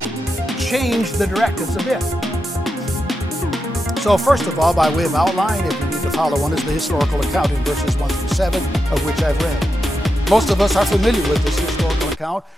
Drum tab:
HH |xxoxxxoxxxoxxxox|xxoxxxoxxxoxxxox|xxo-xxoxxxoxxxox|xxoxxxoxxxoxxxo-|
SH |----------------|----------------|----------------|----------------|
SD |o---o---o---o---|o---o---o---o---|o---o---o---o---|o---o---o---o---|
T2 |--------------o-|--------o------o|--------------o-|--------o------o|
BD |----------------|----------------|----------------|----------------|

HH |xxoxxxoxxxoxxxox|xxoxxxoxxxoxxxox|xxoxxxoxxxo-xxox|
SH |xxxxxxxxxxxxxxxx|xxxxxxxxxxxxxxxx|xxxxxxxxxxxxxxxx|
SD |o-o-o-o-o-o-o-o-|o-o-o-o-o-o-o-o-|oooooooooooooooo|
T2 |--------------o-|--------o------o|--------------o-|
BD |o---o---o---o---|o---o-o-o---o---|o---o---o---o---|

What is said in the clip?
changed the directives a bit. So, first of all, by way of outline, if we need to follow one, is the historical account in verses 1 through 7, of which I've read. Most of us are familiar with this historical account.